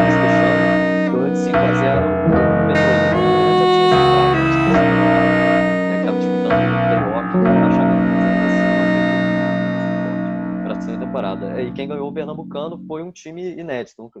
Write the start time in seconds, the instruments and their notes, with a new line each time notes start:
Already playing: grand piano B1, tine electric piano F#3 C#4 A#4, tenor saxophone D#4
0.01 tine electric piano D4
0.07 tine electric piano D#4
0.75 grand piano B1
1.08 tenor saxophone A#3
1.16 tenor saxophone B3
1.54 grand piano B1
1.93 grand piano F1
2.26 tine electric piano E3 G#3
2.32 grand piano F#1, tine electric piano B3 D#5
2.75 tenor saxophone D#4
3.11 grand piano G#1, tenor saxophone F#4
3.51 grand piano C#2
3.91 grand piano C#2
4.34 tenor saxophone E4
4.67 tine electric piano F#3 A#4
4.74 grand piano B1, tine electric piano C#4 D4, tenor saxophone D#4
4.84 tine electric piano D#4
5.60 grand piano B1
6.04 tenor saxophone B3
6.50 grand piano B1
6.96 grand piano A#1
7.34 tine electric piano F#3
7.42 grand piano B1, tine electric piano A#3, tenor saxophone D#4
7.49 tine electric piano C#4
7.56 tine electric piano D#4